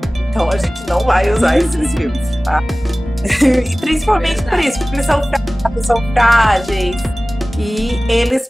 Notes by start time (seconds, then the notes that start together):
Already playing: D3 F3 G3 A#3 C4 F4
0.03 D1 F3, kick, closed hi-hat
0.15 A#1 D3 C4 D5 A5, claves
0.27 A3
0.39 E4 D5, claves
0.51 A#3, closed hi-hat
0.64 F4 F5, kick
0.76 A#3, closed hi-hat, claves
0.79 closed hi-hat
0.82 closed hi-hat
0.85 snare, closed hi-hat
0.88 A#1 F3 G5, closed hi-hat
0.91 closed hi-hat
0.94 closed hi-hat
0.97 closed hi-hat
1.00 C4, closed hi-hat, claves
1.12 A3 F5
1.24 E4, closed hi-hat
1.36 A#3, kick, claves
1.40 claves
1.44 claves
1.48 A#1 F4, closed hi-hat, claves
1.52 claves
1.56 claves
1.60 A#1 A#3, snare
1.72 F3, closed hi-hat
1.85 A#1 C4 E5
1.97 A3, kick
2.09 A#1 E4 D5
2.15 claves
2.21 A#3
2.33 F4, claves
2.45 A#3, closed hi-hat
2.57 F3 A#4
2.69 C4, kick, open hi-hat
2.81 A#1 A3
2.85 snare
2.89 snare
2.93 E4, closed hi-hat, claves
3.05 A#1 A#3
3.18 F4, closed hi-hat
3.30 A#1 A#3, kick, claves
3.42 F3
3.54 C4, snare
3.66 F2 A3, closed hi-hat, claves
3.70 closed hi-hat, claves
3.74 claves
3.78 E4, closed hi-hat, claves
3.82 closed hi-hat, claves
3.86 claves
3.90 F1 A#3
4.02 G1 F3 G3 F4 D5, claves
4.14 A#3
4.26 F3 D5, claves
4.38 C4, kick, closed hi-hat
4.51 A3 F5
4.63 A#3, closed hi-hat, claves
4.75 G1 A#3 G5
4.81 snare
4.87 F4, closed hi-hat, claves
4.95 F5, closed hi-hat
4.99 A#3
5.03 closed hi-hat
5.11 F3, kick, closed hi-hat
5.23 C4, claves
5.35 G1 A3, closed hi-hat
5.47 G1 A#3, snare
5.59 A#3, closed hi-hat
5.72 G1 F4
5.84 A#3, closed hi-hat
5.96 G1 F3 D5, claves
6.08 C4
6.20 A3 D5, claves
6.32 A#3, closed hi-hat
6.44 A#3 F5, kick
6.56 F4, open hi-hat, claves
6.64 A#3, open hi-hat
6.68 G1 G5, snare
6.72 open hi-hat
6.80 F3, closed hi-hat
6.92 G1 C4 F5, claves
6.99 closed hi-hat
7.05 A3, kick
7.17 G1 A#3, claves
7.29 A#3, closed hi-hat
7.41 F4, snare
7.53 D2 A#3, closed hi-hat
7.65 F3
7.77 D1 C4, closed hi-hat
7.89 A#1 A3 F4 A#4, claves
7.93 claves
7.97 claves
8.01 A#3, claves
8.05 claves
8.09 claves
8.13 A#3 A#4, claves
8.26 F4, closed hi-hat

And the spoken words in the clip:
Então a gente não vai usar esses fios, tá? e principalmente Verdade. por isso, porque eles são frágeis, são frágeis e eles